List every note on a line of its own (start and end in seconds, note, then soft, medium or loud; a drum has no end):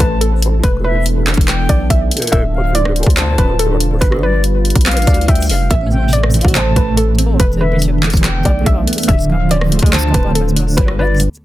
0.00 0.61 A1 loud
0.00 0.62 A3 medium
0.00 2.29 A4 medium
0.00 0.16 B4 medium
0.00 0.62 C5 medium
0.00 0.62 E5 medium
0.00 0.19 A5 medium
0.00 kick medium
0.00 closed hi-hat medium
0.21 0.37 A4 medium
0.21 closed hi-hat medium
0.42 closed hi-hat medium
0.63 1.35 E1 loud
0.63 2.31 E3 medium
0.63 2.31 B3 medium
0.63 5.67 D4 medium
0.63 0.79 B4 loud
0.63 kick loud
0.63 closed hi-hat medium
0.84 1.44 B4 medium
0.84 1.05 E5 medium
1.06 closed hi-hat medium
1.27 clap medium
1.27 closed hi-hat soft
1.34 1.68 E1 loud
1.34 kick loud
1.34 closed hi-hat medium
1.41 closed hi-hat medium
1.48 1.88 G5 medium
1.48 cross-stick medium
1.48 clap loud
1.48 closed hi-hat medium
1.69 1.89 B1 loud
1.69 1.85 D5 medium
1.69 kick medium
1.69 closed hi-hat medium
1.90 2.11 B1 loud
1.90 2.06 E5 medium
1.90 kick loud
1.90 closed hi-hat medium
2.11 closed hi-hat medium
2.17 closed hi-hat medium
2.22 closed hi-hat medium
2.27 closed hi-hat medium
2.32 3.04 D1 loud
2.32 4.00 D3 medium
2.32 5.67 F4 medium
2.32 4.00 C5 medium
2.32 2.72 E5 loud
2.32 kick loud
2.32 closed hi-hat medium
2.54 2.74 F5 medium
2.75 3.15 D5 loud
2.75 closed hi-hat medium
2.85 cross-stick loud
2.96 closed hi-hat medium
3.03 3.37 D2 loud
3.03 kick loud
3.03 closed hi-hat medium
3.10 closed hi-hat medium
3.17 3.33 C5 medium
3.17 3.57 A5 medium
3.17 clap loud
3.17 closed hi-hat medium
3.38 3.82 D1 loud
3.38 3.54 B4 medium
3.38 kick medium
3.38 closed hi-hat medium
3.59 3.75 A4 medium
3.59 closed hi-hat medium
3.80 3.93 E1 loud
3.80 closed hi-hat medium
3.91 4.01 D1 loud
4.01 4.73 G1 loud
4.01 5.69 G3 medium
4.01 4.17 B4 loud
4.01 5.69 B4 medium
4.01 kick loud
4.01 closed hi-hat medium
4.12 cross-stick medium
4.23 4.83 B4 medium
4.23 4.43 D5 medium
4.44 closed hi-hat medium
4.65 closed hi-hat soft
4.70 closed hi-hat medium
4.75 4.98 B1 loud
4.75 kick loud
4.75 closed hi-hat medium
4.81 closed hi-hat medium
4.86 5.26 F5 loud
4.86 clap loud
4.86 closed hi-hat medium
4.91 closed hi-hat medium
4.97 5.07 A1 loud
4.97 closed hi-hat medium
5.02 closed hi-hat soft
5.07 5.28 D2 loud
5.07 5.23 D5 medium
5.07 kick medium
5.07 closed hi-hat medium
5.14 closed hi-hat medium
5.21 closed hi-hat soft
5.28 5.51 D2 loud
5.28 5.44 E5 medium
5.28 5.48 G5 medium
5.28 kick loud
5.28 closed hi-hat medium
5.35 closed hi-hat medium
5.42 closed hi-hat medium
5.49 5.70 F1 loud
5.49 5.70 F5 medium
5.49 open hi-hat loud
5.70 6.42 A1 loud
5.70 6.12 A2 medium
5.70 7.38 A3 medium
5.70 9.05 A4 medium
5.70 7.38 C5 medium
5.70 6.10 E5 loud
5.70 7.38 E5 medium
5.70 kick loud
5.70 closed hi-hat medium
5.92 6.97 C3 medium
5.92 6.12 G5 medium
6.13 6.54 A2 medium
6.13 6.53 D5 loud
6.13 closed hi-hat medium
6.23 cross-stick loud
6.34 7.40 E3 medium
6.34 closed hi-hat medium
6.41 6.75 A1 loud
6.41 kick medium
6.41 closed hi-hat medium
6.48 closed hi-hat medium
6.55 7.39 A2 medium
6.55 6.71 C5 medium
6.55 6.95 A5 medium
6.55 clap loud
6.55 closed hi-hat medium
6.76 7.37 A1 loud
6.76 7.40 A3 medium
6.76 6.92 B4 medium
6.76 kick medium
6.76 closed hi-hat medium
6.97 7.13 A4 medium
6.97 closed hi-hat medium
7.18 7.40 C4 medium
7.18 closed hi-hat medium
7.40 8.11 E1 loud
7.40 7.81 E2 medium
7.40 9.07 E3 medium
7.40 9.07 B3 medium
7.40 10.74 D4 medium
7.40 7.56 B4 loud
7.40 kick loud
7.40 closed hi-hat medium
7.61 8.66 D3 medium
7.61 8.20 B4 medium
7.61 7.81 E5 medium
7.82 8.23 E2 medium
7.82 closed hi-hat medium
8.03 9.09 E3 medium
8.03 clap medium
8.03 closed hi-hat soft
8.10 8.44 E1 loud
8.10 kick medium
8.10 closed hi-hat medium
8.17 closed hi-hat medium
8.24 9.09 E2 loud
8.24 8.64 G5 medium
8.24 cross-stick medium
8.24 clap loud
8.24 closed hi-hat medium
8.45 8.66 B1 loud
8.45 9.09 A3 medium
8.45 8.61 D5 medium
8.45 kick medium
8.45 closed hi-hat medium
8.66 8.87 B1 loud
8.66 8.82 E5 medium
8.66 kick loud
8.66 closed hi-hat medium
8.87 9.09 B3 loud
8.87 closed hi-hat medium
8.93 closed hi-hat medium
8.98 closed hi-hat medium
9.03 closed hi-hat medium
9.08 9.80 D1 loud
9.08 9.50 D3 loud
9.08 10.76 D3 medium
9.08 11.30 F4 medium
9.08 10.76 C5 medium
9.08 9.48 E5 loud
9.08 kick loud
9.08 closed hi-hat medium
9.29 10.35 F3 medium
9.29 9.50 F5 medium
9.51 9.92 D3 medium
9.51 9.91 D5 loud
9.51 closed hi-hat medium
9.61 cross-stick medium
9.72 10.78 A3 medium
9.72 closed hi-hat medium
9.79 10.13 D2 loud
9.79 kick loud
9.79 closed hi-hat medium
9.86 closed hi-hat medium
9.93 10.78 D3 loud
9.93 10.09 C5 medium
9.93 10.33 A5 medium
9.93 clap loud
9.93 closed hi-hat medium
10.14 10.58 D1 loud
10.14 10.56 C4 medium
10.14 10.30 B4 medium
10.14 kick medium
10.14 closed hi-hat medium
10.35 10.51 A4 medium
10.35 closed hi-hat medium
10.56 10.69 E1 loud
10.56 10.77 D4 medium
10.56 closed hi-hat medium
10.67 10.77 D1 loud
10.77 11.30 G1 loud
10.77 11.19 G2 medium
10.77 11.30 G3 medium
10.77 11.30 D4 medium
10.77 10.93 B4 loud
10.77 11.30 B4 medium
10.77 kick loud
10.77 closed hi-hat medium
10.88 cross-stick medium
10.99 11.30 D3 medium
10.99 11.30 B4 medium
10.99 11.19 D5 medium
11.20 11.30 G2 medium
11.20 closed hi-hat medium